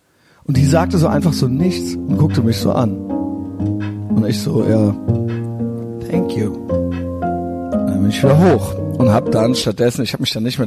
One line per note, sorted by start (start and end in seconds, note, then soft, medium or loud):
0.54 2.06 F2 soft
1.07 1.89 G#3 soft
1.59 2.06 C4 soft
1.59 2.06 F4 soft
2.10 3.57 G2 soft
2.60 3.40 A#3 soft
3.09 3.56 C#4 soft
3.09 3.56 D#4 soft
3.60 5.05 G#2 soft
4.10 4.89 G#3 soft
4.59 5.05 C4 soft
4.59 5.06 D#4 soft
5.08 6.64 A#2 soft
5.59 6.13 A#3 soft
6.13 6.66 A#3 soft
6.13 6.66 C#4 soft
6.13 6.69 A#4 medium
6.69 8.22 F2 soft
6.69 7.22 C5 medium
7.22 8.06 F3 soft
7.22 7.75 F5 medium
7.72 8.21 G#3 soft
7.72 8.21 C4 soft
7.72 8.24 D#5 medium
8.23 9.63 G2 soft
8.23 9.02 C#5 medium
8.78 9.60 D#3 soft
9.01 9.28 C5 medium
9.26 9.63 A#3 soft
9.26 9.63 D#4 soft
9.26 9.53 A#4 medium